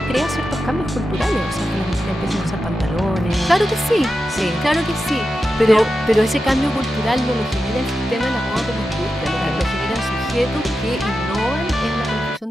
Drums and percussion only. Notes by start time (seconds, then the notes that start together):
0.16 snare, closed hi-hat
0.52 closed hi-hat
0.88 closed hi-hat
1.22 kick, closed hi-hat
1.58 closed hi-hat
1.93 kick, closed hi-hat
2.29 snare
2.45 high tom
2.80 kick
2.99 floor tom
3.16 floor tom
3.33 kick, crash
3.69 ride
4.03 ride
4.38 snare, ride
4.74 ride
5.08 ride
5.43 kick, ride
5.78 ride
6.13 ride
6.48 kick, snare, ride
6.84 ride
7.18 ride
7.52 kick, ride
7.89 ride
8.23 ride
8.56 snare, ride
8.92 ride
9.26 ride
9.61 kick, ride
9.95 ride
10.30 ride
10.65 kick, snare, ride
11.00 ride
11.34 ride
11.69 kick, crash
12.05 ride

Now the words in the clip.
crea ciertos cambios culturales, o sea, que las mujeres empiecen a usar pantalones. Claro que sí, sí. claro que sí, pero, pero, ese cambio cultural no lo genera el sistema de la moda como industria, lo, lo generan sujetos que innovan en la construcción